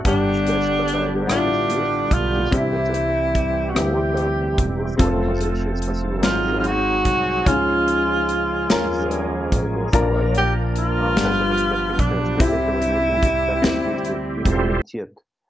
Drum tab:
HH |xxxxxx|xxxxxx|xxxxxx|xxxxxx|
SD |---r--|--rr--|---o--|---o--|
BD |o----o|o-o--o|o----o|o----o|

HH |xxxxxx|xxxxxx|
SD |---o--|---o--|
BD |o----o|o-o--o|